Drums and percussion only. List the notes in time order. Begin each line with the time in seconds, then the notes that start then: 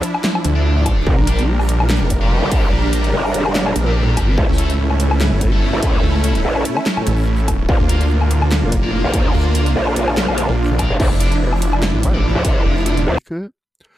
0.03 closed hi-hat
0.14 low woodblock
0.24 snare, clap
0.35 low woodblock
0.45 closed hi-hat
0.86 kick, closed hi-hat, low woodblock
1.07 kick
1.27 closed hi-hat
1.39 closed hi-hat
1.59 low woodblock
1.69 closed hi-hat
1.80 low woodblock
1.89 snare, clap
2.10 kick, closed hi-hat
2.51 kick, closed hi-hat
2.93 closed hi-hat
3.04 closed hi-hat
3.25 low woodblock
3.34 closed hi-hat
3.46 low woodblock
3.55 snare, clap
3.66 low woodblock
3.76 closed hi-hat
4.17 kick, closed hi-hat, low woodblock
4.38 kick
4.58 closed hi-hat
4.70 closed hi-hat
4.90 low woodblock
5.00 closed hi-hat
5.11 low woodblock
5.21 snare, clap
5.41 kick, closed hi-hat
5.82 kick, closed hi-hat
6.24 closed hi-hat
6.35 closed hi-hat
6.56 low woodblock
6.65 closed hi-hat
6.77 low woodblock
6.86 snare, clap
6.97 low woodblock
7.07 closed hi-hat
7.48 kick, closed hi-hat, low woodblock
7.69 kick
7.89 closed hi-hat
8.01 closed hi-hat
8.21 low woodblock
8.31 closed hi-hat
8.42 low woodblock
8.51 snare, clap
8.72 kick, closed hi-hat
9.14 kick, closed hi-hat
9.55 closed hi-hat
9.66 closed hi-hat
9.87 low woodblock
9.96 closed hi-hat
10.08 low woodblock
10.17 snare, clap
10.28 low woodblock
10.38 closed hi-hat
10.79 kick, closed hi-hat, low woodblock
11.00 kick, crash
11.20 closed hi-hat
11.32 closed hi-hat
11.53 low woodblock
11.62 closed hi-hat
11.73 low woodblock
11.82 snare, clap
12.03 kick, closed hi-hat
12.45 kick, closed hi-hat
12.86 closed hi-hat
12.97 closed hi-hat